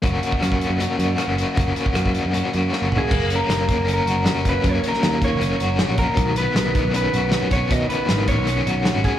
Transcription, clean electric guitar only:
X:1
M:4/4
L:1/8
Q:1/4=157
K:F#
V:1 name="Clean electric guitar"
z8 | z6 z G- | G A3 A3 B | c A2 c4 A- |
A B3 B3 c | d B2 c4 G |]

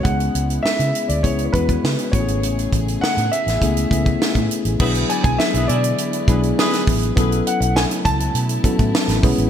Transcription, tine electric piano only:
X:1
M:4/4
L:1/8
Q:1/4=101
K:A
V:1 name="Tine electric piano"
[G,B,CEG]3 z [G,B,CEG] [G,B,CEF]2 [A,B,CEFG]- | [A,B,CEFG]2 z2 [A,B,CEG] [A,B,CEG]2 z | [F,B,DEG]3 z2 [F,B,DEG]2 z | [F,B,CEA]3 z2 [F,B,CEA]2 [G,B,CEG] |]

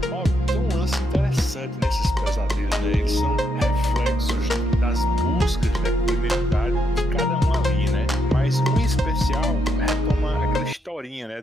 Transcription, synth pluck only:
X:1
M:4/4
L:1/8
Q:1/4=134
K:Ablyd
V:1 name="Synth pluck"
B2 c4 z2 | c2 d2 e3 c | d2 c2 B2 z2 | A2 B2 c3 A |
B2 c4 z2 | c2 d2 e3 c |]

